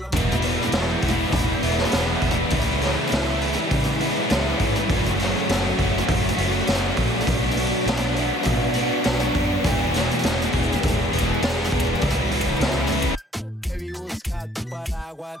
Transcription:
0.12 E1 E2 B2 E3 G#3 B3 E4, kick, open hi-hat
0.42 G#3 B3 E4, open hi-hat
0.46 E3
0.72 E1 E3 G#3 B3, snare, open hi-hat
0.77 E4
1.02 E1 E3 G#3 B3 E4, kick, open hi-hat
1.32 E1, kick, open hi-hat
1.62 E1 E3 G#3 B3 E4, open hi-hat
1.78 snare
1.92 E1 E3 G#3 B3 E4, snare, open hi-hat
2.21 E1, kick, open hi-hat
2.50 C#2 C#3 E3 G#3 C#4 E4, kick, open hi-hat
2.81 G#3 C#4 E4, snare, open hi-hat
3.10 C#2 E3 G#3 C#4 E4, snare, open hi-hat
3.41 G#3 C#4 E4, open hi-hat
3.71 C#3, kick, open hi-hat
4.00 G#3 C#4 E4, open hi-hat
4.29 C#2 E3 G#3 C#4 E4, snare, open hi-hat
4.59 G#2, kick, open hi-hat
4.89 F#1 F#2 C#3 F#3 A3 C#4 F#4, kick, open hi-hat
5.18 F#3 A3 C#4 F#4, snare, open hi-hat
5.48 F#1 F#3 A3 C#4 F#4, snare, open hi-hat
5.78 F#1 F#3 A3 C#4 F#4, kick, open hi-hat
6.08 F#1, kick, open hi-hat
6.37 F#1 F#3 A3 C#4 F#4, open hi-hat
6.67 F#1 F#3 A3 C#4 F#4, snare, open hi-hat
6.97 A#1, kick, open hi-hat
7.27 B1 B2 F#3 B3 D4 F#4, kick, open hi-hat
7.57 B3 D4 F#4, open hi-hat
7.86 B1 F#3 B3 D4 F#4, snare, open hi-hat
8.15 B3 D4 F#4, open hi-hat
8.45 B2, kick, open hi-hat
8.74 B3 D4 F#4, open hi-hat
9.03 B1 F#3 B3 D4 F#4, snare, open hi-hat
9.35 F#2, kick, open hi-hat
9.64 E1 E2 B2 E3 G#3 B3 G#4, kick, open hi-hat
9.94 E3 G#3 B3 G#4, snare, open hi-hat
10.23 E1 E3 G#3 B3 G#4, snare, open hi-hat
10.52 E1 E3 G#3 B3 G#4, kick, open hi-hat
10.83 E1, kick, open hi-hat
11.12 E1 E3 G#3 B3 G#4, open hi-hat
11.41 E1 E3 G#3 B3, snare, open hi-hat
11.45 G#4
11.71 E1, kick, open hi-hat
12.00 C#2 C#3 E3 G#3 C#4 E4, kick, open hi-hat
12.31 G#3 C#4 E4, open hi-hat
12.60 C#2 E3 G#3 C#4 E4, snare, open hi-hat
12.90 G#3 C#4 E4, open hi-hat

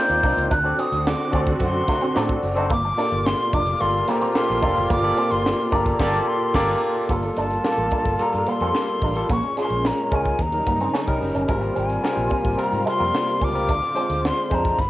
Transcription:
Already playing: D#3 A#3 C4 D#4 F4 A#4 D5 G6
0.09 D#2, closed hi-hat
0.23 C2 C4 D4 D#4 F4 A#4 D5, kick, open hi-hat
0.37 C#2, closed hi-hat
0.50 D2 D3 C4 D4 F#4 F#6, kick, closed hi-hat
0.64 C4 D4 F#4 A4 D5, muted clean electric guitar stroke
0.79 C4 D#6, closed hi-hat
0.92 D2, closed hi-hat
1.07 D6, snare
1.19 closed hi-hat
1.32 D2 C4 D4 F#4 A4 D5 D6, kick, closed hi-hat
1.46 kick, closed hi-hat
1.60 F#2, muted clean electric guitar stroke, kick, closed hi-hat
1.64 C6
1.88 A3, kick, snare, closed hi-hat
2.01 C4, closed hi-hat
2.14 A2 C4 D4 F#4 A4 D5, snare
2.29 kick, closed hi-hat
2.43 F#1, muted clean electric guitar stroke, open hi-hat
2.56 C4 D4 F#4 A4 C5, closed hi-hat
2.70 G1 A#2 A#3 F4 D6, kick, closed hi-hat
2.85 muted clean electric guitar stroke
2.97 A#3 D4 F4 G4 A4 D5, snare, closed hi-hat
3.12 G1, closed hi-hat
3.26 C6, snare
3.40 closed hi-hat
3.53 F1 D4 D6, kick, closed hi-hat
3.67 closed hi-hat
3.80 G1 A#3 F4 G4 A4 D5 C6, muted clean electric guitar stroke, closed hi-hat
4.08 A#3 F4 G4 A4 C5 A#5, snare, closed hi-hat
4.21 C4, closed hi-hat
4.35 A#3 F4 G4 A4 F5 C6, snare
4.49 A#1, snare, closed hi-hat
4.62 F1 A#3 D4 F4 G4 A4 D5, kick, open hi-hat
4.77 F#1, closed hi-hat
4.90 G1 A#3 D6, kick, closed hi-hat
5.03 A#3 F4 G4 A4 D5, muted clean electric guitar stroke, closed hi-hat
5.17 C4, closed hi-hat
5.31 G1 C6, closed hi-hat
5.46 snare
5.71 G1 A#3 D4 F4 G4 A4 D5 A#5, kick, closed hi-hat
5.86 kick, closed hi-hat
5.99 G1 A#3 F4 G4 A4 D5 A5, kick, snare, crash
6.28 C6
6.54 G1 A#3 F4 G4 A4 D5 A#5, kick, snare, crash
7.09 G1 A#2 G3 A3 A#3 F4 A4, kick, closed hi-hat
7.16 A#3
7.23 muted clean electric guitar stroke, closed hi-hat
7.37 G1 D4 A5, closed hi-hat
7.50 closed hi-hat
7.64 G3 A#3 F4 G4, snare
7.72 A4
7.77 A1, closed hi-hat
7.91 D4, kick, closed hi-hat
8.05 G1, kick, closed hi-hat
8.19 G3 A#3 F4 A4 A#5, muted clean electric guitar stroke, muted fretless electric bass stroke, closed hi-hat
8.33 G2, closed hi-hat
8.47 A#3 C6, closed hi-hat
8.60 F2 G3 A#3 C4 F4 A4, closed hi-hat
8.75 snare
8.88 closed hi-hat
9.02 A1 D4, kick, open hi-hat
9.16 G3 A#3 F4 A4, closed hi-hat
9.29 A#1 G#3 A#3 C#4 C#6, kick, closed hi-hat
9.43 muted clean electric guitar stroke, closed hi-hat
9.57 G#3 C#4 F4 G#4 C6, snare, closed hi-hat
9.65 A#4
9.70 A#1, closed hi-hat
9.85 A#5, snare
9.98 closed hi-hat
10.11 C#2 G#3 C#4 F4 A#4, kick, closed hi-hat
10.15 G#5
10.25 kick, closed hi-hat
10.39 D#2 C#3 G3 D#4 A#5, muted clean electric guitar stroke, kick, closed hi-hat
10.52 F#3 C#4 D#4 A#4, closed hi-hat
10.59 G3
10.66 G2 A#3, kick, closed hi-hat
10.80 C4, closed hi-hat
10.94 C#4, snare
11.08 C2 G3 C#4 D#4 A#4, kick, closed hi-hat
11.21 F#1, muted clean electric guitar stroke, open hi-hat
11.35 G1 C#4, closed hi-hat
11.48 G#1 C3 G3 G#3 A#3 C4 F4 A#4, kick, closed hi-hat
11.61 muted clean electric guitar stroke, closed hi-hat
11.75 G#1 C4, closed hi-hat
11.80 G#5
11.90 closed hi-hat
12.03 G3 C4 F4 A#4, snare
12.17 A#1, closed hi-hat
12.30 C4, kick, closed hi-hat
12.44 G#1, kick, closed hi-hat
12.57 G3 C4 F4 A#4 A#5, muted clean electric guitar stroke, muted fretless electric bass stroke, closed hi-hat
12.72 G#2, closed hi-hat
12.86 G#3 C6, closed hi-hat
12.98 F2 G3 A#3 C4 F4 A#4, closed hi-hat
13.15 snare
13.28 closed hi-hat
13.41 C#2 C4 D6, kick, open hi-hat
13.54 G3 C4 F4 A#4, closed hi-hat
13.67 D2 D3 C4 D4, kick, closed hi-hat
13.83 muted clean electric guitar stroke, closed hi-hat
13.94 G#3 C4 D4 F4 C5, closed hi-hat
14.09 D2, closed hi-hat
14.25 C6, snare
14.38 closed hi-hat
14.50 F2 G#3 C4 D4 F4 C5, kick, closed hi-hat
14.55 A#5
14.65 kick, closed hi-hat
14.77 G1 D#3 B3 F4 B5, muted clean electric guitar stroke, kick, closed hi-hat

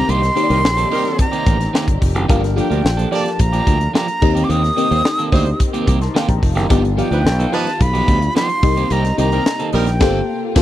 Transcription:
Already playing: D#3 A#3 C4 D#4 G4 A#4 D#5 A#5
0.08 C2 D#3 A#3 C4 G4 C6, closed hi-hat
0.22 muted clean electric guitar stroke, snare, closed hi-hat
0.35 D#3 A#3 C4 D#4 G4 A#4 C#5, closed hi-hat
0.43 D5
0.49 C2 D#3 G3 A#3 C4 D#4 G4 A#4, closed hi-hat
0.63 A#1, muted clean electric guitar stroke, snare
0.77 D#3 A#3 C4 A4, closed hi-hat
0.91 D#3 G3 A#3 C4 D#4 G4 A#4, open hi-hat
1.05 muted clean electric guitar stroke, snare, closed hi-hat
1.19 A#5, muted clean electric guitar stroke, kick, closed hi-hat
1.32 D#3 A#3 C4 G4, closed hi-hat
1.46 A1 D#3 A#3 C4 G4, kick, closed hi-hat
1.60 muted clean electric guitar stroke, snare, closed hi-hat
1.73 D#3 A#3 C4 G4, snare
1.87 G1, muted clean electric guitar stroke, kick, closed hi-hat
2.01 F1, muted clean electric guitar stroke, kick, open hi-hat
2.15 F#1 D#3 A#3 C4 G4, closed hi-hat
2.28 G1 F3 A#3 D4 F4 G4 A#4 F5, kick, closed hi-hat
2.43 muted clean electric guitar stroke, snare, closed hi-hat
2.56 F3 A#3 D4 F4 G4 A4 F5 G5, closed hi-hat
2.63 A#4
2.70 D2 F3 G3 A#3 D4 F4 G4 A#4, closed hi-hat
2.84 A#1, muted clean electric guitar stroke, snare
2.97 F3 A#3 D4 A4, closed hi-hat
3.11 F3 A#3 D4 G4 D5 A5, open hi-hat
3.25 muted clean electric guitar stroke, snare, closed hi-hat
3.39 A#1 A#5, muted clean electric guitar stroke, kick, closed hi-hat
3.53 F3 A#3 D4 G4, closed hi-hat
3.67 D2 F3 A#3 D4 G4, kick, closed hi-hat
3.80 muted clean electric guitar stroke, closed hi-hat
3.94 F3 A#3 D4 G4 A#5, snare
4.08 muted clean electric guitar stroke, closed hi-hat
4.21 D#2 D#3 C4 D#4 G4 A#4 D#5, muted clean electric guitar stroke, kick, crash
4.35 D#3 A#3 C4 G4, closed hi-hat
4.44 D6
4.49 D#2 D#3 A#3 C4 G4 D#6, closed hi-hat
4.63 muted clean electric guitar stroke, snare, closed hi-hat
4.76 D#3 A#3 C4 D#4 G4 A#4 D#5, closed hi-hat
4.91 D#2 D#3 G3 A#3 C4 D#4 G4 C5, closed hi-hat
5.04 muted clean electric guitar stroke, snare
5.18 D#3 A#3 C4 A4, closed hi-hat
5.32 D2 D#3 G3 A#3 C4 D#4 G4 C5, kick, open hi-hat
5.46 muted clean electric guitar stroke, closed hi-hat
5.60 muted clean electric guitar stroke, kick, closed hi-hat
5.73 D#3 A#3 C4 G4, closed hi-hat
5.87 C2 D#3 A#3 C4 G4 A#5 D6, kick, closed hi-hat
6.01 A5 C6, muted clean electric guitar stroke, snare, closed hi-hat
6.14 D#3 A#3 C4 G4 F5 A5, snare
6.28 A#1 G5 A#5, muted clean electric guitar stroke, kick, closed hi-hat
6.42 F1, muted clean electric guitar stroke, kick, open hi-hat
6.55 F#1 D#3 A#3 C4 G4 D#5 G5, snare, closed hi-hat
6.69 G1 F3 G3 B3 D#4 F4 G4 D5, kick, closed hi-hat
6.84 muted clean electric guitar stroke, closed hi-hat
6.97 F3 B3 D#4 F4 G4 F5 G5, closed hi-hat
7.11 D2 F3 B3 D#4 G4 B4, closed hi-hat
7.25 B1, muted clean electric guitar stroke, snare
7.39 F3 B3 D#4 A4, closed hi-hat
7.52 F3 B3 D#4 G4 B4 A5, open hi-hat
7.66 muted clean electric guitar stroke, snare, closed hi-hat
7.80 B1 B5, muted clean electric guitar stroke, kick, closed hi-hat
7.93 F3 B3 D#4 G4, closed hi-hat
8.08 D2 F3 B3 D#4 G4, kick, closed hi-hat
8.22 muted clean electric guitar stroke, closed hi-hat
8.35 F3 B3 D#4 G4 C6, snare
8.49 muted clean electric guitar stroke, closed hi-hat
8.63 C2 C3 A#3 C4 D#4 G4 A#4 D#5, muted clean electric guitar stroke, kick, open hi-hat
8.77 D#3 A#3 C4 G4, closed hi-hat
8.90 C2 D#3 A#3 C4 G4 A#5, closed hi-hat
9.05 muted clean electric guitar stroke, snare, closed hi-hat
9.18 C2 D#3 A#3 C4 D#4 G4 A#4 D#5 A#5, closed hi-hat
9.32 D#3 G3 A#3 C4 D#4 G4 A#4, closed hi-hat
9.46 muted clean electric guitar stroke, snare
9.59 D#3 A#3 C4 A4, closed hi-hat
9.73 A#1 D#3 G3 A#3 C4 D#4 G4 A#4 G5, open hi-hat
9.87 muted clean electric guitar stroke, snare, closed hi-hat
10.00 G1 A3 A#3 C4 F4 G4 A4 C5, kick, snare, crash
10.56 G1 A#3 C4 F4 G4 A4 C5, kick, snare, crash

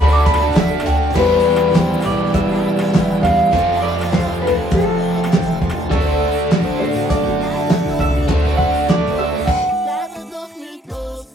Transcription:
Already playing: D2 D3 A3 D4 A4 D5 F#5
0.00 F#4 A4 B5
0.13 D6
0.25 A3 D4 F#4 A4 B5, kick, closed hi-hat
0.40 D4 F#4 A4 A5
0.55 D3 A3 D4 F#4 A4 D5 E5 F#5, snare, closed hi-hat
0.69 D4 F#4 A4
0.84 D2 A3 D4 F#4 A4 G5, closed hi-hat
1.14 E2 B2 E3 G3 B3 E4 G4 B4 E5, kick, crash
1.44 G3 B3 E4 G4
1.73 E3 G3 B3 E4 G4 B4 G5, snare, closed hi-hat
2.02 B1 G3 B3 E4 G4 B4 D5 E5
2.18 B3 E4 G4
2.33 G2 G4 B4 D5 E5, kick, closed hi-hat
2.47 B3 E4 G4
2.77 B3 E4 G4
2.92 E3 G3 B3 E4 G4 B4 E5, snare, closed hi-hat
3.21 D2 G3 B3 E4 G4 F5, kick
3.36 B3 E4 G4
3.51 F2 C3 F3 A3 C4 F4 A4 C5, kick, closed hi-hat
3.81 F3 C4 F4 A4 D5
4.11 F3 C4 F4 A4 C5, snare, closed hi-hat
4.42 F3 C4 F4 A4 B4 C5
4.56 C4 F4 A4
4.71 F3 F4 A4 C5, kick, closed hi-hat
4.86 C4 F4 A4
5.15 C4 F4 A4
5.31 F3 C4 F4 A4 C5, snare, closed hi-hat
5.60 E2 F3 C4 F4 A4, kick
5.76 C4 F4 A4
5.89 D2 D3 A3 D4 F#4 A4 D5, kick, closed hi-hat
5.93 A4
6.20 A3 D4 F#4 A4
6.50 D3 A3 D4 F#4 A4 D5, snare, closed hi-hat
6.78 A1 A3 D4 F#4 A4 C5 D5
6.82 F#4 A4
6.96 D4 F#4 A4
7.09 F#2 F#4 A4 D5, kick, closed hi-hat
7.25 D4 F#4 A4
7.55 D4 F#4 A4
7.68 D3 A3 D4 F#4 A4 D5, snare, closed hi-hat
7.72 A4
7.99 C2 A3 D4 F#4 A4 E5, kick
8.13 D4 F#4 A4
8.28 D2 D3 A3 D4 F#4 A4 C5, kick, closed hi-hat
8.57 A3 D4 F#4 F#5, kick
8.61 A4
8.87 D3 A3 D4 F#4 A4 D5 E5, snare, closed hi-hat
9.17 A3 D4 F#4 A4 D5 E5
9.30 D4 F#4 A4
9.47 F#5, kick, crash

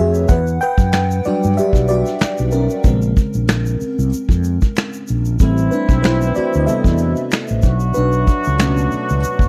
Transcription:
Already playing: F#4 C#5
0.00 F2 G#4 E5
0.14 shaker
0.28 E2 B4 F#5, kick, closed hi-hat, shaker
0.47 shaker
0.61 B4 G5, closed hi-hat, shaker
0.78 F#2, kick, shaker
0.92 finger snap, snare, closed hi-hat, shaker
1.11 shaker
1.24 F#3 G3 D4 F#4 D5, muted fretless electric bass stroke, open hi-hat, shaker
1.43 G2, shaker
1.54 E5, closed hi-hat
1.58 G4, muted fretless electric bass stroke, shaker
1.73 B1, kick, snare, shaker
1.88 F#4 D5, closed hi-hat, shaker
2.06 snare, shaker
2.19 finger snap, snare, closed hi-hat, shaker
2.23 muted fretless electric bass stroke
2.38 B1, shaker
2.51 C#4 A#4, closed hi-hat, shaker
2.70 shaker
2.83 A#1 C#3 G#3 C4, kick, closed hi-hat, shaker
3.02 shaker
3.16 kick, closed hi-hat, shaker
3.34 A#1, shaker
3.47 finger snap, snare, closed hi-hat, shaker
3.66 shaker
3.81 muted fretless electric bass stroke, open hi-hat, shaker
3.99 C2, shaker
4.10 closed hi-hat, shaker
4.14 muted fretless electric bass stroke
4.29 F2, kick, shaker
4.44 closed hi-hat, shaker
4.62 kick, shaker
4.75 finger snap, snare, closed hi-hat, shaker
4.78 finger snap
4.93 shaker
5.08 A#1, closed hi-hat, shaker
5.25 shaker
5.39 A1 E3 G3 A3 C4 E4, kick, closed hi-hat, shaker
5.58 shaker
5.71 D4 B4, closed hi-hat, shaker
5.89 B1, kick, shaker
6.03 E4 C5, finger snap, snare, closed hi-hat, shaker
6.22 shaker
6.35 F#4 D5, muted fretless electric bass stroke, closed hi-hat, shaker
6.54 D2, shaker
6.60 D#5
6.66 C3 G3 B3 A4 E5, closed hi-hat, shaker
6.84 E2, kick, snare, shaker
6.98 closed hi-hat, shaker
7.16 shaker
7.30 finger snap, snare, closed hi-hat, shaker
7.33 finger snap
7.48 A1, shaker
7.62 B1 F#3 D4 F#4, kick, closed hi-hat, shaker
7.80 shaker
7.94 B1 D4 B4, closed hi-hat, shaker
8.12 shaker
8.27 kick, closed hi-hat, shaker
8.44 C#2, shaker
8.58 B2 A3 C#4, finger snap, snare, closed hi-hat, shaker
8.77 shaker
8.92 muted fretless electric bass stroke, open hi-hat, shaker
9.09 C#2, shaker
9.20 closed hi-hat, shaker
9.39 F#1, kick, shaker

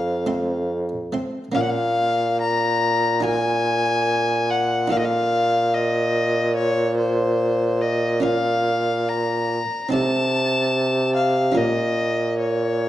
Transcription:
Already playing: F2 F5
0.26 A3 C4 C5
1.12 A3 C4 C5
1.52 A#2 A#3 C#4 A#4 F5
1.56 A#2
1.62 F#5
1.70 F5
2.42 A#5
3.20 D#4 F#4 A#4
3.25 G#5
4.50 F#5
4.88 D#4 F4 A4 F5
4.92 A#2
4.99 D#5
5.05 F5
5.74 D#5
6.56 C#5
6.98 C5
7.82 D#5
8.20 C#4 F4 A#4 F5
9.09 A#5
9.89 C4 D#4 A4 A5
9.93 C3
11.16 F5
11.52 C#4 F4 A#4
11.56 A#2 D#5
12.39 C#5

